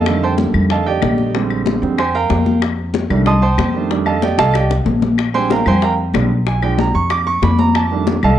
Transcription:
Already playing: upright bass F2, grand piano A4 D#5 F5 A5
0.06 grand piano D3 D#3 G3 A3, high bongo, high conga, claves
0.22 grand piano C5 G5 A5 C6, high conga
0.38 high bongo, high conga
0.54 upright bass F2, high conga, low conga, claves
0.70 grand piano A4 D#5 F5 A5, high bongo, high conga
0.86 grand piano G4 D5 D#5 G5, high conga
1.02 upright bass A#1, high bongo, low bongo, high conga, claves
1.18 high conga
1.34 grand piano D3 G3 G#3 C4, high bongo, high conga
1.50 high bongo, high conga, claves
1.66 high bongo, high conga
1.82 upright bass F2, grand piano D3 G3 G#3 C4, high bongo
1.97 grand piano C5 G5 G#5 C6, high bongo, high conga, claves
2.14 grand piano A#4 F5 G5 A#5, high conga
2.30 upright bass F2, high bongo, low bongo, high conga
2.46 high bongo, high conga
2.62 high bongo, high conga, claves
2.78 high conga
2.94 high bongo, high conga
3.10 upright bass C2, grand piano D#3 G3 A3 D4, high conga, low conga, claves
3.26 grand piano D#5 A5 C6 D#6, high bongo, high conga, low conga
3.42 grand piano C5 G5 A5 C6, high conga
3.58 upright bass F2, high bongo, low bongo, high conga, claves
3.74 grand piano D#3 G3 A3 D4
3.90 grand piano D#3 G3 A3 D4, high bongo, high conga
4.06 grand piano A4 D#5 F5 A5, high bongo, high conga, claves
4.22 grand piano G4 D5 D#5 G5, high bongo, high conga
4.38 upright bass C2, grand piano A4 D#5 F5 A5, high bongo
4.54 grand piano G4 D5 D#5 G5, high bongo, high conga, claves
4.70 low bongo, high conga
4.86 upright bass A#1, low bongo, high conga
5.02 low bongo, high conga
5.18 high bongo, high conga, claves
5.34 grand piano G3 G#3 C4 D4 C5 G5 G#5 C6, high conga
5.50 grand piano A#4 F5 G5 A#5, high bongo, high conga
5.66 upright bass F2, grand piano C5 G5 G#5 C6, high conga, low conga, claves
5.82 grand piano A#4 F5 G5 A#5, high bongo, high conga
5.98 high conga
6.14 upright bass B1, grand piano G3 G#3 C4 D4, high bongo, low bongo, high conga, claves
6.46 grand piano G#5, high bongo, high conga
6.62 grand piano F3 G#3 D4 G5, high bongo, high conga, claves
6.79 grand piano A#5, high bongo, high conga
6.94 upright bass F2, grand piano C#6, high bongo
7.10 grand piano D6, high bongo, high conga, claves
7.26 grand piano C#6, high conga
7.42 upright bass F2, grand piano B5, high bongo, low bongo, high conga
7.59 grand piano A#5, high bongo, high conga
7.75 grand piano A5, high bongo, high conga, claves
7.91 grand piano D#3 G3 A3 D4, high conga
8.07 high bongo, high conga
8.23 upright bass C2, grand piano A4 D#5 F5 A5, high conga, low conga, claves

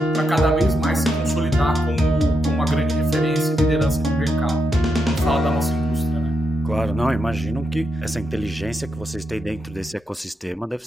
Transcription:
Already playing: fingered electric bass D#3, grand piano F4
0.15 snare, closed hi-hat
0.37 fingered electric bass D#3, grand piano D#4, kick, closed hi-hat
0.61 fingered electric bass D#2, kick, closed hi-hat
0.83 grand piano C#4, closed hi-hat
1.06 grand piano D#4, snare, closed hi-hat
1.29 grand piano D#4, closed hi-hat
1.52 fingered electric bass D#2, grand piano F4, kick, closed hi-hat
1.75 closed hi-hat
1.98 fingered electric bass D#2, grand piano D#4, kick, closed hi-hat
2.21 fingered electric bass D#2, kick, closed hi-hat
2.44 grand piano C#4, closed hi-hat
2.67 grand piano D#4, closed hi-hat
2.90 grand piano D#4, closed hi-hat
3.12 fingered electric bass D#3, grand piano F4, closed hi-hat
3.36 closed hi-hat
3.58 fingered electric bass D#3, grand piano D#4, kick, closed hi-hat
3.81 fingered electric bass D#2, kick, closed hi-hat
4.05 grand piano C#4, closed hi-hat
4.27 grand piano D#4, closed hi-hat
4.49 grand piano D#4, closed hi-hat
4.72 fingered electric bass D#2, grand piano F4, kick, snare, closed hi-hat
4.84 snare
4.96 snare, closed hi-hat
5.07 snare
5.17 fingered electric bass D#2, grand piano D#4, kick, ride
5.22 grand piano F#4
5.26 grand piano A#4
5.30 grand piano D#5

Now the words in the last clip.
para cada vez mais se consolidar como, como uma grande referência e liderança de mercado, quando fala da nossa indústria, né? Claro, não, imagino que essa inteligência que vocês têm dentro desse ecossistema deve